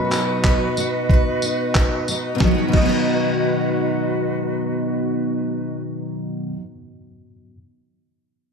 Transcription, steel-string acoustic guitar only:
0.00 2.34 B2 medium
0.00 0.65 F#3 medium
0.11 1.42 D#4 medium
0.44 1.10 B4 medium
0.77 1.76 B3 medium
1.10 2.54 B4 medium
1.42 2.08 D#4 medium
1.76 2.47 B3 medium
2.08 2.51 D#4 medium
2.35 2.68 B2 medium
2.40 2.73 D#3 medium
2.40 2.77 F#3 medium
2.48 2.82 B3 medium
2.48 2.85 D#4 medium
2.55 2.88 B4 medium
2.68 6.52 B2 medium
2.74 6.54 D#3 medium
2.78 6.56 F#3 medium
2.82 6.58 B3 medium
2.82 6.60 D#4 medium
2.89 6.62 B4 medium

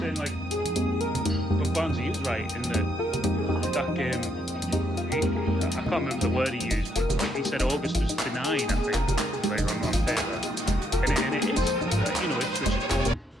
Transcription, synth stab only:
0.75 1.23 F2 medium
0.75 1.23 G#3 medium
0.75 1.23 A#3 medium
0.75 1.23 C4 medium
0.75 1.23 D#4 medium
0.75 1.23 G4 medium
1.25 1.41 F2 medium
1.25 1.41 G#3 medium
1.25 1.41 A#3 medium
1.25 1.41 C4 medium
1.25 1.41 D#4 medium
1.25 1.41 G4 medium
1.50 1.66 F2 loud
1.50 1.66 G#3 medium
1.50 1.66 A#3 medium
1.50 1.66 C4 medium
1.50 1.66 D#4 medium
1.50 1.66 G4 loud
2.74 2.90 F2 medium
2.74 2.90 G#3 medium
2.74 2.90 A#3 medium
2.74 2.90 C4 medium
2.74 2.90 D#4 medium
2.74 2.90 G4 medium
3.23 3.46 F2 loud
3.23 3.46 G#3 medium
3.23 3.46 A#3 medium
3.23 3.46 C4 medium
3.23 3.46 D#4 medium
3.23 3.46 G4 loud
3.48 3.64 F2 medium
3.48 3.64 G#3 medium
3.48 3.64 A#3 medium
3.48 3.64 C4 medium
3.48 3.64 D#4 medium
3.48 3.64 G4 medium
4.72 5.19 F2 medium
4.72 5.20 G#3 medium
4.72 5.20 A#3 medium
4.72 5.20 C4 medium
4.72 5.20 D#4 medium
4.72 5.20 G4 medium
5.22 5.38 F2 medium
5.22 5.38 G#3 medium
5.22 5.38 A#3 medium
5.22 5.38 C4 medium
5.22 5.38 D#4 medium
5.22 5.38 G4 medium
5.47 5.62 F2 loud
5.47 5.62 G#3 medium
5.47 5.62 A#3 medium
5.47 5.62 C4 medium
5.47 5.63 D#4 medium
5.47 5.63 G4 loud
6.21 6.37 F2 medium
6.21 6.37 G#3 medium
6.21 6.37 A#3 medium
6.21 6.37 C4 medium
6.21 6.37 D#4 medium
6.21 6.37 G4 medium
6.71 6.86 G#3 medium
6.71 6.86 A#3 medium
6.71 6.86 D#4 medium
6.71 6.87 G4 medium
7.20 7.43 G#3 loud
7.20 7.43 A#3 medium
7.20 7.43 D#4 medium
7.20 7.43 G4 loud
7.45 7.61 G#3 medium
7.45 7.61 A#3 medium
7.45 7.61 D#4 medium
7.45 7.61 G4 medium
8.69 9.16 G#3 medium
8.69 9.16 A#3 medium
8.69 9.16 D#4 medium
8.69 9.16 G4 medium
9.18 9.34 G#3 medium
9.18 9.34 A#3 medium
9.18 9.34 D#4 medium
9.18 9.34 G4 medium
9.43 9.59 G#3 loud
9.43 9.59 A#3 medium
9.43 9.59 D#4 medium
9.43 9.59 G4 loud
10.67 10.83 G#3 medium
10.67 10.83 A#3 medium
10.67 10.83 D#4 medium
10.67 10.83 G4 medium
11.17 11.39 G#3 loud
11.17 11.39 A#3 medium
11.17 11.39 D#4 medium
11.17 11.40 G4 loud
11.42 11.57 G#3 medium
11.42 11.57 A#3 medium
11.42 11.57 D#4 medium
11.42 11.58 G4 medium
12.66 13.13 G#3 medium
12.66 13.13 A#3 medium
12.66 13.13 D#4 medium
12.66 13.13 G4 medium

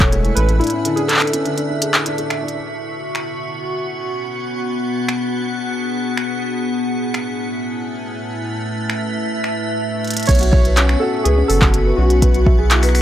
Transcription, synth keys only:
0.00 0.32 C#5 loud
0.35 0.61 B4 loud
0.59 0.98 E4 loud
0.96 1.02 G#4 medium
1.08 2.26 A4 medium
10.27 10.50 C#5 loud
10.52 11.02 C#5 loud
11.00 11.25 A4 medium
11.24 11.50 G#4 loud
11.48 11.94 A4 loud
11.97 12.66 F#4 medium

